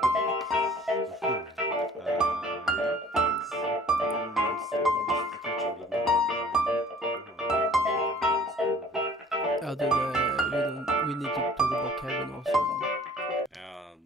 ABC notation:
X:1
M:4/4
L:1/16
Q:1/4=124
K:F
V:1 name="Grand piano"
c'4 b4 z8 | z2 d'4 f'4 e'6 | d'4 c'4 c'2 c'4 z2 | z2 b4 d'8 e'2 |
c'4 b4 z8 | z2 d'2 e'2 f'4 e'4 z2 | d'8 c'6 z2 |]
V:2 name="Clean electric guitar"
z [GBe] [GBe] z [GBe] z2 [GBe] z2 [GBe] z2 [GBe] [FAd] z | z [FAd] [FAd] z [FAd] z2 [FAd] z2 [FAd] z2 [FAd] [FAd] z | z [FAd] [FAd] z [FAd]2 z [FAd] z2 [FAd] z2 [FAd] [FAd] z | z [FBd] [FBd] z [FBd] z2 [FBd] z2 [FBd] z2 [FBd] [GBe] z |
z [GBe] [GBe] z [GBe] z2 [GBe] z2 [GBe] z2 [GBe] [FAd] z | z [FAd] [FAd] z [FAd] z2 [FAd] z2 [FAd] z2 [FAd] [FAd] z | z [FAd] [FAd] z [FAd] z2 [FAd] z2 [^Fcd] z2 [Fcd] [Fcd] z |]